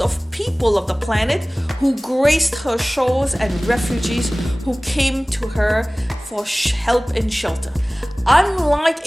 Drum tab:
HH |----------------------------o---|----------------------------o---|----------------------------o---|----------------------------o---|
SH |x-x-x-x-x-x-x-x-x-x-x-x-x-x-x---|x-x-x-x-x-x-x-x-x-x-x-x-x-x-x---|x-x-x-x-x-x-x-x-x-x-x-x-x-x-x---|x-x-x-x-x-x-x-x-x-x-x-x-x-x-x---|
CP |------------------------x-------|--------x-----------------------|------------------------x-------|------------------------x-------|
SD |--------------r---r-------------|----r-------r---oooooooooooooooo|--------------r---r-------------|----r-------r-------r-----------|
BD |o-------o-------o-------o-------|o-------o-----o-o-------o-------|o-------o-------o-------o-------|o-------o-------o-------o-------|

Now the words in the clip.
of people of the planet who graced her shores and refugees who came to her for help and shelter. Unlike